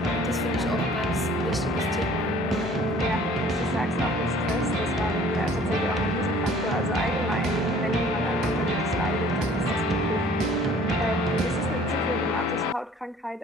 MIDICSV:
0, 0, Header, 1, 6, 480
1, 0, Start_track
1, 0, Tempo, 492611
1, 53, Time_signature, 4, 2, 24, 8
1, 12398, End_track
2, 0, Start_track
2, 0, Title_t, "Transistor combo organ"
2, 0, Program_c, 0, 18
2, 3899, Note_on_c, 0, 70, 66
2, 3902, Note_on_c, 0, 74, 58
2, 3905, Note_on_c, 0, 84, 73
2, 4609, Note_on_c, 0, 67, 65
2, 4611, Note_off_c, 0, 70, 0
2, 4611, Note_on_c, 0, 77, 56
2, 4613, Note_off_c, 0, 74, 0
2, 5554, Note_off_c, 0, 67, 0
2, 5565, Note_off_c, 0, 77, 0
2, 5565, Note_off_c, 0, 84, 0
2, 5566, Note_on_c, 0, 67, 63
2, 5574, Note_on_c, 0, 74, 62
2, 5574, Note_on_c, 0, 81, 66
2, 6764, Note_off_c, 0, 74, 0
2, 6764, Note_off_c, 0, 81, 0
2, 6790, Note_on_c, 0, 77, 61
2, 6791, Note_on_c, 0, 81, 72
2, 7711, Note_off_c, 0, 67, 0
2, 7734, Note_off_c, 0, 77, 0
2, 7735, Note_off_c, 0, 81, 0
2, 7739, Note_on_c, 0, 74, 60
2, 7740, Note_on_c, 0, 70, 73
2, 7746, Note_on_c, 0, 84, 69
2, 8450, Note_on_c, 0, 67, 67
2, 8451, Note_on_c, 0, 77, 59
2, 8452, Note_off_c, 0, 70, 0
2, 8452, Note_off_c, 0, 74, 0
2, 9405, Note_off_c, 0, 77, 0
2, 9406, Note_off_c, 0, 84, 0
2, 9424, Note_on_c, 0, 81, 74
2, 9428, Note_on_c, 0, 74, 65
2, 10609, Note_off_c, 0, 81, 0
2, 10611, Note_off_c, 0, 74, 0
2, 10629, Note_on_c, 0, 77, 66
2, 10634, Note_on_c, 0, 81, 76
2, 11542, Note_off_c, 0, 67, 0
2, 11573, Note_off_c, 0, 77, 0
2, 11574, Note_on_c, 0, 69, 64
2, 11574, Note_on_c, 0, 79, 64
2, 11575, Note_on_c, 0, 86, 81
2, 11576, Note_off_c, 0, 81, 0
2, 12398, Note_off_c, 0, 69, 0
2, 12398, Note_off_c, 0, 79, 0
2, 12398, Note_off_c, 0, 86, 0
2, 12398, End_track
3, 0, Start_track
3, 0, Title_t, "Clean electric guitar"
3, 0, Program_c, 1, 27
3, 72, Note_on_c, 1, 60, 84
3, 769, Note_off_c, 1, 60, 0
3, 2961, Note_on_c, 1, 67, 107
3, 3895, Note_off_c, 1, 67, 0
3, 3908, Note_on_c, 1, 60, 86
3, 4609, Note_off_c, 1, 60, 0
3, 6808, Note_on_c, 1, 67, 92
3, 7739, Note_off_c, 1, 67, 0
3, 7754, Note_on_c, 1, 60, 90
3, 8452, Note_off_c, 1, 60, 0
3, 10642, Note_on_c, 1, 67, 102
3, 11575, Note_off_c, 1, 67, 0
3, 12398, End_track
4, 0, Start_track
4, 0, Title_t, "Overdriven electric guitar"
4, 0, Program_c, 2, 29
4, 35, Note_on_c, 2, 46, 89
4, 46, Note_on_c, 2, 50, 85
4, 52, Note_on_c, 2, 58, 92
4, 60, Note_on_c, 2, 62, 90
4, 64, Note_on_c, 2, 65, 101
4, 750, Note_off_c, 2, 46, 0
4, 756, Note_off_c, 2, 50, 0
4, 756, Note_on_c, 2, 48, 79
4, 759, Note_off_c, 2, 58, 0
4, 763, Note_off_c, 2, 62, 0
4, 765, Note_off_c, 2, 65, 0
4, 769, Note_on_c, 2, 53, 83
4, 773, Note_on_c, 2, 55, 101
4, 783, Note_on_c, 2, 60, 93
4, 788, Note_on_c, 2, 65, 96
4, 1707, Note_off_c, 2, 55, 0
4, 1712, Note_off_c, 2, 48, 0
4, 1715, Note_off_c, 2, 53, 0
4, 1718, Note_on_c, 2, 55, 93
4, 1725, Note_off_c, 2, 60, 0
4, 1726, Note_on_c, 2, 57, 80
4, 1728, Note_off_c, 2, 65, 0
4, 1739, Note_on_c, 2, 62, 99
4, 1746, Note_on_c, 2, 67, 94
4, 2914, Note_off_c, 2, 55, 0
4, 2917, Note_off_c, 2, 57, 0
4, 2918, Note_on_c, 2, 41, 80
4, 2924, Note_off_c, 2, 62, 0
4, 2924, Note_on_c, 2, 48, 94
4, 2927, Note_off_c, 2, 67, 0
4, 2927, Note_on_c, 2, 53, 97
4, 2934, Note_on_c, 2, 57, 80
4, 2941, Note_on_c, 2, 60, 93
4, 2945, Note_on_c, 2, 65, 103
4, 3874, Note_off_c, 2, 41, 0
4, 3876, Note_off_c, 2, 48, 0
4, 3878, Note_off_c, 2, 53, 0
4, 3881, Note_off_c, 2, 57, 0
4, 3885, Note_off_c, 2, 60, 0
4, 3887, Note_off_c, 2, 65, 0
4, 3888, Note_on_c, 2, 46, 91
4, 3894, Note_on_c, 2, 50, 89
4, 3904, Note_on_c, 2, 58, 99
4, 3906, Note_on_c, 2, 62, 97
4, 3915, Note_on_c, 2, 65, 103
4, 4595, Note_off_c, 2, 46, 0
4, 4599, Note_on_c, 2, 48, 85
4, 4601, Note_off_c, 2, 50, 0
4, 4606, Note_off_c, 2, 58, 0
4, 4608, Note_off_c, 2, 62, 0
4, 4608, Note_on_c, 2, 53, 97
4, 4612, Note_off_c, 2, 65, 0
4, 4616, Note_on_c, 2, 55, 96
4, 4622, Note_on_c, 2, 60, 89
4, 4630, Note_on_c, 2, 65, 95
4, 5551, Note_off_c, 2, 55, 0
4, 5554, Note_off_c, 2, 48, 0
4, 5558, Note_off_c, 2, 53, 0
4, 5562, Note_on_c, 2, 55, 83
4, 5565, Note_off_c, 2, 60, 0
4, 5570, Note_off_c, 2, 65, 0
4, 5575, Note_on_c, 2, 57, 96
4, 5584, Note_on_c, 2, 62, 95
4, 5591, Note_on_c, 2, 67, 100
4, 6756, Note_off_c, 2, 55, 0
4, 6762, Note_off_c, 2, 57, 0
4, 6767, Note_off_c, 2, 62, 0
4, 6768, Note_on_c, 2, 41, 79
4, 6770, Note_off_c, 2, 67, 0
4, 6781, Note_on_c, 2, 48, 89
4, 6784, Note_on_c, 2, 53, 88
4, 6789, Note_on_c, 2, 57, 89
4, 6792, Note_on_c, 2, 60, 98
4, 6797, Note_on_c, 2, 65, 95
4, 7719, Note_off_c, 2, 41, 0
4, 7721, Note_off_c, 2, 48, 0
4, 7725, Note_on_c, 2, 46, 88
4, 7727, Note_off_c, 2, 53, 0
4, 7730, Note_off_c, 2, 57, 0
4, 7731, Note_off_c, 2, 60, 0
4, 7733, Note_off_c, 2, 65, 0
4, 7738, Note_on_c, 2, 50, 105
4, 7745, Note_on_c, 2, 58, 90
4, 7750, Note_on_c, 2, 62, 109
4, 7756, Note_on_c, 2, 65, 111
4, 8437, Note_off_c, 2, 46, 0
4, 8444, Note_off_c, 2, 50, 0
4, 8447, Note_off_c, 2, 58, 0
4, 8450, Note_off_c, 2, 62, 0
4, 8453, Note_off_c, 2, 65, 0
4, 8453, Note_on_c, 2, 48, 96
4, 8457, Note_on_c, 2, 53, 90
4, 8466, Note_on_c, 2, 55, 98
4, 8474, Note_on_c, 2, 60, 96
4, 8477, Note_on_c, 2, 65, 98
4, 9401, Note_off_c, 2, 48, 0
4, 9403, Note_off_c, 2, 53, 0
4, 9407, Note_off_c, 2, 55, 0
4, 9407, Note_on_c, 2, 55, 86
4, 9412, Note_off_c, 2, 60, 0
4, 9413, Note_off_c, 2, 65, 0
4, 9417, Note_on_c, 2, 57, 94
4, 9429, Note_on_c, 2, 62, 96
4, 9435, Note_on_c, 2, 67, 102
4, 10598, Note_off_c, 2, 55, 0
4, 10603, Note_off_c, 2, 57, 0
4, 10606, Note_on_c, 2, 41, 102
4, 10609, Note_off_c, 2, 62, 0
4, 10612, Note_off_c, 2, 67, 0
4, 10614, Note_on_c, 2, 48, 90
4, 10618, Note_on_c, 2, 53, 89
4, 10628, Note_on_c, 2, 57, 90
4, 10634, Note_on_c, 2, 60, 99
4, 10635, Note_on_c, 2, 65, 104
4, 11557, Note_off_c, 2, 41, 0
4, 11561, Note_off_c, 2, 48, 0
4, 11563, Note_off_c, 2, 53, 0
4, 11568, Note_off_c, 2, 57, 0
4, 11571, Note_off_c, 2, 60, 0
4, 11571, Note_off_c, 2, 65, 0
4, 11582, Note_on_c, 2, 45, 96
4, 11591, Note_on_c, 2, 52, 99
4, 11597, Note_on_c, 2, 55, 92
4, 11603, Note_on_c, 2, 61, 102
4, 11608, Note_on_c, 2, 64, 90
4, 11814, Note_off_c, 2, 64, 0
4, 11818, Note_on_c, 2, 64, 70
4, 11823, Note_off_c, 2, 61, 0
4, 11834, Note_off_c, 2, 55, 0
4, 11835, Note_on_c, 2, 61, 66
4, 11845, Note_on_c, 2, 55, 61
4, 12059, Note_off_c, 2, 45, 0
4, 12286, Note_off_c, 2, 64, 0
4, 12298, Note_off_c, 2, 61, 0
4, 12298, Note_on_c, 2, 64, 73
4, 12310, Note_off_c, 2, 55, 0
4, 12310, Note_on_c, 2, 61, 68
4, 12322, Note_on_c, 2, 55, 67
4, 12398, Note_off_c, 2, 52, 0
4, 12398, Note_off_c, 2, 55, 0
4, 12398, Note_off_c, 2, 61, 0
4, 12398, Note_off_c, 2, 64, 0
4, 12398, End_track
5, 0, Start_track
5, 0, Title_t, "Cello"
5, 0, Program_c, 3, 42
5, 48, Note_on_c, 3, 46, 82
5, 233, Note_off_c, 3, 46, 0
5, 287, Note_on_c, 3, 46, 99
5, 473, Note_off_c, 3, 46, 0
5, 529, Note_on_c, 3, 46, 95
5, 715, Note_off_c, 3, 46, 0
5, 772, Note_on_c, 3, 36, 80
5, 956, Note_off_c, 3, 36, 0
5, 1013, Note_on_c, 3, 41, 92
5, 1381, Note_off_c, 3, 41, 0
5, 1488, Note_on_c, 3, 36, 97
5, 1674, Note_off_c, 3, 36, 0
5, 1723, Note_on_c, 3, 43, 88
5, 1911, Note_off_c, 3, 43, 0
5, 1971, Note_on_c, 3, 43, 89
5, 2156, Note_off_c, 3, 43, 0
5, 2206, Note_on_c, 3, 43, 91
5, 2393, Note_off_c, 3, 43, 0
5, 2451, Note_on_c, 3, 55, 91
5, 2637, Note_off_c, 3, 55, 0
5, 2687, Note_on_c, 3, 43, 81
5, 2874, Note_off_c, 3, 43, 0
5, 2930, Note_on_c, 3, 41, 92
5, 3300, Note_off_c, 3, 41, 0
5, 3408, Note_on_c, 3, 41, 84
5, 3595, Note_off_c, 3, 41, 0
5, 3650, Note_on_c, 3, 41, 94
5, 3837, Note_off_c, 3, 41, 0
5, 3888, Note_on_c, 3, 46, 88
5, 4075, Note_off_c, 3, 46, 0
5, 4130, Note_on_c, 3, 46, 86
5, 4316, Note_off_c, 3, 46, 0
5, 4371, Note_on_c, 3, 46, 86
5, 4557, Note_off_c, 3, 46, 0
5, 4611, Note_on_c, 3, 36, 78
5, 4797, Note_off_c, 3, 36, 0
5, 4853, Note_on_c, 3, 41, 96
5, 5222, Note_off_c, 3, 41, 0
5, 5339, Note_on_c, 3, 42, 88
5, 5522, Note_off_c, 3, 42, 0
5, 5569, Note_on_c, 3, 43, 89
5, 5756, Note_off_c, 3, 43, 0
5, 5814, Note_on_c, 3, 43, 89
5, 5999, Note_off_c, 3, 43, 0
5, 6054, Note_on_c, 3, 43, 99
5, 6239, Note_off_c, 3, 43, 0
5, 6298, Note_on_c, 3, 55, 92
5, 6481, Note_off_c, 3, 55, 0
5, 6539, Note_on_c, 3, 43, 82
5, 6722, Note_off_c, 3, 43, 0
5, 6778, Note_on_c, 3, 41, 94
5, 7145, Note_off_c, 3, 41, 0
5, 7254, Note_on_c, 3, 41, 89
5, 7439, Note_off_c, 3, 41, 0
5, 7504, Note_on_c, 3, 48, 85
5, 7685, Note_off_c, 3, 48, 0
5, 7734, Note_on_c, 3, 46, 98
5, 7919, Note_off_c, 3, 46, 0
5, 7983, Note_on_c, 3, 46, 90
5, 8164, Note_off_c, 3, 46, 0
5, 8220, Note_on_c, 3, 50, 91
5, 8403, Note_off_c, 3, 50, 0
5, 8459, Note_on_c, 3, 36, 84
5, 8643, Note_off_c, 3, 36, 0
5, 8701, Note_on_c, 3, 41, 81
5, 9067, Note_off_c, 3, 41, 0
5, 9176, Note_on_c, 3, 36, 98
5, 9360, Note_off_c, 3, 36, 0
5, 9427, Note_on_c, 3, 43, 83
5, 9607, Note_off_c, 3, 43, 0
5, 9656, Note_on_c, 3, 43, 90
5, 9840, Note_off_c, 3, 43, 0
5, 9895, Note_on_c, 3, 43, 96
5, 10080, Note_off_c, 3, 43, 0
5, 10139, Note_on_c, 3, 55, 92
5, 10322, Note_off_c, 3, 55, 0
5, 10374, Note_on_c, 3, 43, 85
5, 10559, Note_off_c, 3, 43, 0
5, 10621, Note_on_c, 3, 41, 95
5, 10987, Note_off_c, 3, 41, 0
5, 11097, Note_on_c, 3, 41, 99
5, 11281, Note_off_c, 3, 41, 0
5, 11338, Note_on_c, 3, 41, 91
5, 11521, Note_off_c, 3, 41, 0
5, 12398, End_track
6, 0, Start_track
6, 0, Title_t, "Drums"
6, 47, Note_on_c, 9, 43, 82
6, 49, Note_on_c, 9, 36, 88
6, 144, Note_off_c, 9, 43, 0
6, 146, Note_off_c, 9, 36, 0
6, 529, Note_on_c, 9, 36, 103
6, 626, Note_off_c, 9, 36, 0
6, 654, Note_on_c, 9, 43, 80
6, 752, Note_off_c, 9, 43, 0
6, 769, Note_on_c, 9, 43, 85
6, 866, Note_off_c, 9, 43, 0
6, 1011, Note_on_c, 9, 36, 104
6, 1011, Note_on_c, 9, 43, 74
6, 1108, Note_off_c, 9, 36, 0
6, 1109, Note_off_c, 9, 43, 0
6, 1134, Note_on_c, 9, 43, 83
6, 1231, Note_off_c, 9, 43, 0
6, 1368, Note_on_c, 9, 43, 77
6, 1466, Note_off_c, 9, 43, 0
6, 1487, Note_on_c, 9, 47, 71
6, 1490, Note_on_c, 9, 36, 105
6, 1584, Note_off_c, 9, 47, 0
6, 1587, Note_off_c, 9, 36, 0
6, 1607, Note_on_c, 9, 43, 66
6, 1705, Note_off_c, 9, 43, 0
6, 1729, Note_on_c, 9, 43, 84
6, 1826, Note_off_c, 9, 43, 0
6, 1965, Note_on_c, 9, 43, 75
6, 1969, Note_on_c, 9, 36, 99
6, 2062, Note_off_c, 9, 43, 0
6, 2067, Note_off_c, 9, 36, 0
6, 2448, Note_on_c, 9, 36, 94
6, 2450, Note_on_c, 9, 38, 79
6, 2546, Note_off_c, 9, 36, 0
6, 2548, Note_off_c, 9, 38, 0
6, 2681, Note_on_c, 9, 43, 77
6, 2681, Note_on_c, 9, 47, 82
6, 2779, Note_off_c, 9, 43, 0
6, 2779, Note_off_c, 9, 47, 0
6, 2919, Note_on_c, 9, 43, 74
6, 2928, Note_on_c, 9, 36, 102
6, 3017, Note_off_c, 9, 43, 0
6, 3025, Note_off_c, 9, 36, 0
6, 3045, Note_on_c, 9, 43, 80
6, 3142, Note_off_c, 9, 43, 0
6, 3277, Note_on_c, 9, 43, 80
6, 3277, Note_on_c, 9, 47, 80
6, 3374, Note_off_c, 9, 43, 0
6, 3374, Note_off_c, 9, 47, 0
6, 3406, Note_on_c, 9, 38, 75
6, 3407, Note_on_c, 9, 36, 106
6, 3504, Note_off_c, 9, 36, 0
6, 3504, Note_off_c, 9, 38, 0
6, 3518, Note_on_c, 9, 43, 70
6, 3518, Note_on_c, 9, 47, 72
6, 3615, Note_off_c, 9, 43, 0
6, 3615, Note_off_c, 9, 47, 0
6, 3646, Note_on_c, 9, 43, 88
6, 3743, Note_off_c, 9, 43, 0
6, 3885, Note_on_c, 9, 43, 80
6, 3890, Note_on_c, 9, 36, 94
6, 3982, Note_off_c, 9, 43, 0
6, 3987, Note_off_c, 9, 36, 0
6, 4371, Note_on_c, 9, 36, 104
6, 4375, Note_on_c, 9, 54, 88
6, 4468, Note_off_c, 9, 36, 0
6, 4472, Note_off_c, 9, 54, 0
6, 4486, Note_on_c, 9, 43, 82
6, 4584, Note_off_c, 9, 43, 0
6, 4609, Note_on_c, 9, 43, 96
6, 4707, Note_off_c, 9, 43, 0
6, 4850, Note_on_c, 9, 43, 83
6, 4853, Note_on_c, 9, 36, 104
6, 4948, Note_off_c, 9, 43, 0
6, 4950, Note_off_c, 9, 36, 0
6, 4968, Note_on_c, 9, 43, 81
6, 5066, Note_off_c, 9, 43, 0
6, 5212, Note_on_c, 9, 43, 88
6, 5309, Note_off_c, 9, 43, 0
6, 5337, Note_on_c, 9, 54, 101
6, 5338, Note_on_c, 9, 36, 101
6, 5338, Note_on_c, 9, 47, 75
6, 5434, Note_off_c, 9, 54, 0
6, 5435, Note_off_c, 9, 36, 0
6, 5436, Note_off_c, 9, 47, 0
6, 5464, Note_on_c, 9, 43, 73
6, 5561, Note_off_c, 9, 43, 0
6, 5574, Note_on_c, 9, 43, 94
6, 5671, Note_off_c, 9, 43, 0
6, 5812, Note_on_c, 9, 43, 84
6, 5815, Note_on_c, 9, 36, 107
6, 5910, Note_off_c, 9, 43, 0
6, 5913, Note_off_c, 9, 36, 0
6, 6297, Note_on_c, 9, 36, 98
6, 6297, Note_on_c, 9, 54, 98
6, 6304, Note_on_c, 9, 38, 72
6, 6394, Note_off_c, 9, 36, 0
6, 6394, Note_off_c, 9, 54, 0
6, 6402, Note_off_c, 9, 38, 0
6, 6539, Note_on_c, 9, 43, 89
6, 6539, Note_on_c, 9, 47, 74
6, 6637, Note_off_c, 9, 43, 0
6, 6637, Note_off_c, 9, 47, 0
6, 6772, Note_on_c, 9, 43, 79
6, 6776, Note_on_c, 9, 36, 101
6, 6870, Note_off_c, 9, 43, 0
6, 6874, Note_off_c, 9, 36, 0
6, 6893, Note_on_c, 9, 43, 77
6, 6991, Note_off_c, 9, 43, 0
6, 7133, Note_on_c, 9, 43, 87
6, 7133, Note_on_c, 9, 47, 83
6, 7231, Note_off_c, 9, 43, 0
6, 7231, Note_off_c, 9, 47, 0
6, 7250, Note_on_c, 9, 54, 94
6, 7255, Note_on_c, 9, 36, 119
6, 7257, Note_on_c, 9, 38, 76
6, 7347, Note_off_c, 9, 54, 0
6, 7353, Note_off_c, 9, 36, 0
6, 7355, Note_off_c, 9, 38, 0
6, 7373, Note_on_c, 9, 43, 77
6, 7373, Note_on_c, 9, 47, 74
6, 7470, Note_off_c, 9, 43, 0
6, 7470, Note_off_c, 9, 47, 0
6, 7491, Note_on_c, 9, 43, 85
6, 7588, Note_off_c, 9, 43, 0
6, 7730, Note_on_c, 9, 43, 88
6, 7735, Note_on_c, 9, 36, 106
6, 7828, Note_off_c, 9, 43, 0
6, 7833, Note_off_c, 9, 36, 0
6, 8213, Note_on_c, 9, 54, 89
6, 8219, Note_on_c, 9, 36, 107
6, 8311, Note_off_c, 9, 54, 0
6, 8316, Note_off_c, 9, 36, 0
6, 8341, Note_on_c, 9, 43, 81
6, 8438, Note_off_c, 9, 43, 0
6, 8457, Note_on_c, 9, 43, 85
6, 8554, Note_off_c, 9, 43, 0
6, 8700, Note_on_c, 9, 36, 99
6, 8701, Note_on_c, 9, 43, 82
6, 8797, Note_off_c, 9, 36, 0
6, 8798, Note_off_c, 9, 43, 0
6, 8822, Note_on_c, 9, 43, 92
6, 8919, Note_off_c, 9, 43, 0
6, 9060, Note_on_c, 9, 43, 78
6, 9157, Note_off_c, 9, 43, 0
6, 9171, Note_on_c, 9, 47, 88
6, 9175, Note_on_c, 9, 54, 102
6, 9178, Note_on_c, 9, 36, 99
6, 9269, Note_off_c, 9, 47, 0
6, 9273, Note_off_c, 9, 54, 0
6, 9275, Note_off_c, 9, 36, 0
6, 9299, Note_on_c, 9, 43, 76
6, 9397, Note_off_c, 9, 43, 0
6, 9412, Note_on_c, 9, 43, 89
6, 9509, Note_off_c, 9, 43, 0
6, 9650, Note_on_c, 9, 43, 89
6, 9656, Note_on_c, 9, 36, 103
6, 9747, Note_off_c, 9, 43, 0
6, 9753, Note_off_c, 9, 36, 0
6, 10137, Note_on_c, 9, 36, 99
6, 10137, Note_on_c, 9, 54, 88
6, 10140, Note_on_c, 9, 38, 65
6, 10235, Note_off_c, 9, 36, 0
6, 10235, Note_off_c, 9, 54, 0
6, 10237, Note_off_c, 9, 38, 0
6, 10373, Note_on_c, 9, 43, 83
6, 10373, Note_on_c, 9, 47, 91
6, 10471, Note_off_c, 9, 43, 0
6, 10471, Note_off_c, 9, 47, 0
6, 10617, Note_on_c, 9, 43, 78
6, 10619, Note_on_c, 9, 36, 112
6, 10714, Note_off_c, 9, 43, 0
6, 10717, Note_off_c, 9, 36, 0
6, 10738, Note_on_c, 9, 43, 83
6, 10836, Note_off_c, 9, 43, 0
6, 10978, Note_on_c, 9, 43, 80
6, 10978, Note_on_c, 9, 47, 78
6, 11075, Note_off_c, 9, 43, 0
6, 11075, Note_off_c, 9, 47, 0
6, 11091, Note_on_c, 9, 54, 93
6, 11099, Note_on_c, 9, 36, 101
6, 11104, Note_on_c, 9, 38, 76
6, 11188, Note_off_c, 9, 54, 0
6, 11196, Note_off_c, 9, 36, 0
6, 11202, Note_off_c, 9, 38, 0
6, 11212, Note_on_c, 9, 43, 77
6, 11212, Note_on_c, 9, 47, 76
6, 11309, Note_off_c, 9, 43, 0
6, 11309, Note_off_c, 9, 47, 0
6, 11333, Note_on_c, 9, 43, 88
6, 11431, Note_off_c, 9, 43, 0
6, 12398, End_track
0, 0, End_of_file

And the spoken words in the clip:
Das finde ja. ich auch ein ganz wichtiges Thema. Ja. ja, dass du sagst, auch mit Stress, das war bei mir tatsächlich auch ein Riesenfaktor. Also allgemein, wenn jemand an Neurodermitis leidet, dann ist das wirklich, ähm, das ist eine psychosomatische Hautkrankheit.